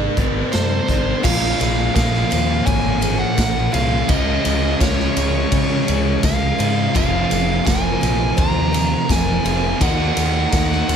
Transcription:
Already playing: C3 G#3 A#3 D#4 G#4 A#4
0.17 G#1 C4 A#4, kick, closed hi-hat
0.52 F#2 G#3 A#4 C5, snare, closed hi-hat
0.88 G#1 C4 D#4 A#4, kick, closed hi-hat
1.23 A#1 A#2 F3 A#3 C#4 F4 A#4 F5, kick, crash, tambourine
1.60 A#1 F3 A#3 G#4, ride, tambourine
1.95 A#1 A#2 F3 A#3 A#4 F5, kick, snare, ride, tambourine
2.15 snare
2.30 D#2 F3 A#3 C5, ride, tambourine
2.66 G#1 C#5 G#5, kick, ride
3.01 A#3 G#4, ride, tambourine
3.05 F3
3.19 F#5
3.38 A#1 A#2 F3 A#3 A#4, kick, snare, ride, tambourine
3.72 C2 A#2 F3 A#3 C#4 F4 G#4 F5, ride, tambourine
4.08 C#2 C#3 F3 G#3 C#4 F4 G#4 D#5, kick, ride, tambourine
4.45 C#2 G#3 C#4 G#4, ride, tambourine
4.80 C#2 C#3 G#3 C#4 A#4 C#5, kick, snare, ride, tambourine
4.99 snare
5.16 C#2 G#3 C#4 C#5, ride, tambourine
5.52 C#3 C#5, kick, ride
5.87 C#2 G#3 C#4 G#4, ride, tambourine
6.23 C#2 C#3 G#3 C#4 A#4 F5, kick, snare, ride, tambourine
6.58 G#2 C#3 F3 G#3 C#4 F4 G#4, ride, tambourine
6.94 F1 F2 C3 F3 A#3 C4 F4 C5 F5 A#5, kick, ride, tambourine
7.30 F1 C3 F3 G#4, ride, tambourine
7.65 F1 F2 C3 F3 A#4 G#5, kick, snare, ride, tambourine
8.01 A#1 C3 F3 C5, ride, tambourine
8.37 D#2 C5 A#5, kick, ride
8.72 C3 F3 G#4, ride, tambourine
9.09 F1 F2 C3 F3 A#4 G#5, kick, snare, ride, tambourine
9.44 F1 F2 C3 F3 A#3 C4 F4 G#4, ride, tambourine
9.80 D#2 D#3 A#3 C#4 D#4 F#4 D#5 F#5, kick, ride, tambourine
10.16 D#2 A#3 D#4 G#4, ride, tambourine
10.52 D#2 D#3 A#3 D#4 A#4, kick, snare, ride, tambourine
10.72 snare
10.88 D#2 A#3 D#4 C5, ride, tambourine

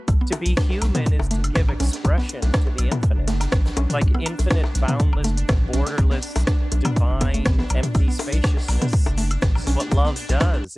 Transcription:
0.08 B1 D4, kick, closed hi-hat, high bongo, high woodblock, shaker
0.21 B3
0.32 closed hi-hat, high bongo, low woodblock, shaker
0.46 B1, closed hi-hat
0.57 D4, kick, cross-stick, snare, closed hi-hat, shaker
0.70 snare, high bongo
0.82 B1, snare, closed hi-hat, low woodblock, shaker
0.95 B3, closed hi-hat, mid tom, high bongo
1.06 kick, closed hi-hat, shaker
1.19 F#1, high bongo, low woodblock
1.31 A3, snare, closed hi-hat, shaker
1.44 closed hi-hat, high woodblock
1.55 A1, kick, cross-stick, snare, closed hi-hat, mid tom, high bongo, shaker
1.69 low woodblock
1.80 B1 C#4, snare, closed hi-hat, high bongo, shaker
1.93 snare, closed hi-hat
2.05 B1, kick, closed hi-hat, high bongo, low woodblock, shaker
2.18 B3, snare
2.29 closed hi-hat, shaker
2.42 B1, snare, closed hi-hat, high bongo
2.54 D4, kick, cross-stick, snare, closed hi-hat, low woodblock, shaker
2.67 high bongo
2.78 B1, closed hi-hat, high woodblock, shaker
2.92 B3, closed hi-hat, mid tom, high bongo, low woodblock
3.03 kick, closed hi-hat, shaker
3.16 F#1
3.28 A3, snare, closed hi-hat, high bongo, shaker
3.40 snare, closed hi-hat, low woodblock, shaker
3.52 A1, kick, cross-stick, snare, closed hi-hat, high bongo, shaker
3.65 snare, shaker
3.77 B1 C#4, closed hi-hat, high bongo, low woodblock, shaker
3.90 closed hi-hat, mid tom
4.01 B1, kick, closed hi-hat, shaker
4.14 B3, high bongo, high woodblock
4.26 closed hi-hat, low woodblock, shaker
4.39 B1, closed hi-hat, high bongo
4.50 D4, kick, cross-stick, snare, closed hi-hat, shaker
4.64 snare, high bongo, low woodblock
4.75 B1, snare, closed hi-hat, shaker
4.88 B3, closed hi-hat, mid tom
5.00 kick, closed hi-hat, high bongo, shaker
5.13 F#1, low woodblock
5.24 A3, snare, closed hi-hat, high bongo, shaker
5.37 closed hi-hat
5.49 A1, kick, cross-stick, snare, closed hi-hat, mid tom, high bongo, high woodblock, low woodblock, shaker
5.73 B1 C#4, snare, closed hi-hat, shaker
5.87 snare, closed hi-hat, high bongo
5.98 B1, kick, closed hi-hat, low woodblock, shaker
6.11 B3, snare, high bongo
6.22 closed hi-hat, shaker
6.36 B1, snare, closed hi-hat, high bongo, low woodblock
6.47 D4, kick, cross-stick, snare, closed hi-hat, shaker
6.72 B1, closed hi-hat, high bongo, shaker
6.85 B3, closed hi-hat, mid tom, high woodblock, low woodblock
6.96 kick, closed hi-hat, high bongo, shaker
7.10 F#1
7.21 B3, kick, closed hi-hat, high bongo, low woodblock, shaker
7.34 A3, closed hi-hat
7.45 A1 B3, kick, cross-stick, snare, closed hi-hat, shaker
7.58 B3, snare, high bongo
7.69 B1, closed hi-hat, low woodblock, shaker
7.83 closed hi-hat, mid tom, high bongo
7.95 B1, kick, closed hi-hat, high bongo, high woodblock, shaker, maracas
8.08 B3, maracas
8.19 open hi-hat, high bongo, low woodblock, maracas, shaker
8.32 B1, closed hi-hat, maracas
8.44 D4, kick, cross-stick, snare, closed hi-hat, shaker, maracas
8.57 snare, high bongo, maracas
8.68 B1, snare, open hi-hat, low woodblock, maracas, shaker
8.82 B3, closed hi-hat, mid tom, high bongo, maracas
8.92 kick, closed hi-hat, shaker, maracas
9.06 F#1, high bongo, low woodblock, maracas
9.17 A3, snare, open hi-hat, shaker, maracas
9.31 closed hi-hat, high woodblock, maracas
9.42 A1, kick, cross-stick, snare, closed hi-hat, mid tom, high bongo, shaker, maracas
9.55 low woodblock, maracas
9.67 B1 C#4, snare, open hi-hat, high bongo, maracas, shaker
9.80 snare, closed hi-hat, maracas
9.91 B1, kick, closed hi-hat, high bongo, low woodblock, maracas, shaker
10.05 B3, snare, maracas
10.16 open hi-hat, maracas, shaker
10.29 B1, snare, closed hi-hat, high bongo, maracas
10.40 D4, kick, cross-stick, snare, closed hi-hat, low woodblock, maracas, shaker
10.54 high bongo, maracas

